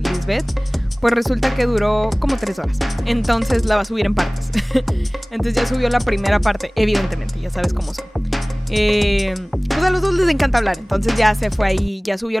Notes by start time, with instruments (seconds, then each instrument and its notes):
Already playing: 808-style bass F#1
0.05 snare, closed hi-hat
0.14 cross-stick, shaker
0.22 closed hi-hat
0.40 closed hi-hat
0.48 kick, shaker
0.57 cross-stick
0.66 shaker
0.74 808-style bass D1, kick, closed hi-hat
0.91 shaker
1.08 cross-stick, closed hi-hat
1.26 808-style bass F#1
1.43 snare, closed hi-hat
1.52 cross-stick
1.60 closed hi-hat
1.78 closed hi-hat
2.04 cross-stick
2.12 808-style bass D1, kick, closed hi-hat
2.29 snare, shaker
2.38 closed hi-hat
2.41 closed hi-hat
2.43 closed hi-hat
2.46 cross-stick, closed hi-hat
2.48 closed hi-hat
2.64 808-style bass F#1, kick
2.81 808-style bass E1, snare, closed hi-hat
2.90 shaker
2.98 808-style bass E1, cross-stick, closed hi-hat
3.03 cross-stick
3.07 cross-stick
3.11 cross-stick
3.24 kick, shaker
3.33 closed hi-hat
3.42 cross-stick, shaker
3.50 808-style bass C#2, kick, closed hi-hat
3.55 closed hi-hat
3.59 closed hi-hat
3.63 closed hi-hat, shaker
3.76 cross-stick
3.84 closed hi-hat
4.02 808-style bass E1
4.19 cross-stick, snare, closed hi-hat
4.36 closed hi-hat
4.53 closed hi-hat
4.71 cross-stick
4.88 808-style bass C#2, kick, closed hi-hat
5.05 shaker
5.14 cross-stick
5.23 closed hi-hat
5.40 808-style bass E1
5.57 snare, closed hi-hat
5.66 cross-stick, shaker
5.74 closed hi-hat
5.91 closed hi-hat
6.00 kick, shaker
6.08 cross-stick
6.17 shaker
6.26 808-style bass C#2, kick, closed hi-hat
6.43 shaker
6.60 cross-stick, closed hi-hat
6.77 808-style bass E1
6.95 snare, closed hi-hat
7.04 cross-stick
7.12 closed hi-hat
7.29 closed hi-hat
7.55 cross-stick
7.64 808-style bass C#2, kick, closed hi-hat
7.81 shaker
7.84 shaker
7.87 closed hi-hat, shaker
7.98 cross-stick, closed hi-hat
8.15 808-style bass E1
8.33 snare, closed hi-hat
8.42 shaker
8.50 cross-stick, closed hi-hat
8.67 closed hi-hat
8.76 kick, shaker
8.89 cross-stick
8.93 shaker
9.01 808-style bass D1, kick, closed hi-hat
9.19 shaker
9.28 cross-stick
9.36 closed hi-hat
9.53 808-style bass F#1
9.71 cross-stick, snare, closed hi-hat
9.88 closed hi-hat
10.05 closed hi-hat
10.22 cross-stick
10.40 808-style bass D1, kick, closed hi-hat
10.57 shaker
10.66 cross-stick
10.74 closed hi-hat
10.91 808-style bass F#1
11.09 snare, closed hi-hat
11.18 cross-stick, shaker
11.26 closed hi-hat
11.43 closed hi-hat
11.52 kick, shaker
11.60 cross-stick
11.69 shaker
11.78 808-style bass D1, kick, closed hi-hat